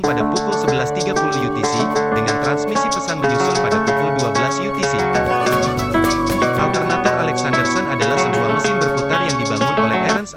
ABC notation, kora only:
X:1
M:4/4
L:1/16
Q:1/4=94
K:Glyd
V:1 name="Kora" clef=bass
D, A, D, D D,3 G3 D, A, D, D D,2 | z C3 C, F, C, A, C,3 C3 C, F, | B,, B, B,,3 E3 B,, G, B,, B, B,,3 E | z2 C, F, C, A, C,3 C z2 C A, F, A, |]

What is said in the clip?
pada pukul 11.30 UTC, dengan transmisi pesan menyusul pada pukul 12 UTC. Alternator Alexanderson adalah sebuah mesin berputar yang dibangun oleh Ernst